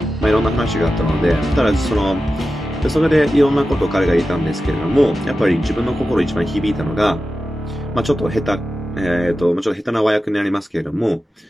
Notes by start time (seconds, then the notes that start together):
0.01 D1 D2 A2, crash
0.22 D1 D2 A2 D3, kick
0.44 kick
0.55 kick
0.65 A1 A2 E3 A3, kick
0.87 kick
0.98 kick
1.09 G1 G2 D3 G3, kick
1.30 D2 D3 A3 D4, kick
1.42 snare
1.52 D1 D2 A2 D3, kick
1.74 C2 C3 G3 C4, kick
1.85 snare
1.95 D1 D2 A2 D3, kick, open hi-hat
2.17 D1 D2 A2 D3
2.28 kick
2.38 D1 D2 A2 D3, snare, open hi-hat
2.60 D1 D2 A2 D3
2.71 snare
2.82 F#1 D2 A2 D3, kick, open hi-hat
3.04 D1 D2 A2 D3
3.26 G1 D2 A2 D3, snare, open hi-hat
3.49 A1 D2 A2 D3
3.71 G1 G2 D3 G3, kick, open hi-hat
3.94 G1 G2 D3 G3
4.06 kick
4.18 G1 G2 D3 G3, snare, open hi-hat
4.41 G2 D3 G3
4.54 snare
4.65 G1 G2 D3 G3, kick, open hi-hat
4.89 G1 G2 D3 G3
5.13 D2 G2 D3 G3, snare
5.37 G2 D3 G3, mid tom
5.51 floor tom
5.61 D1 D2 A2 D3 A3 F#4, kick, snare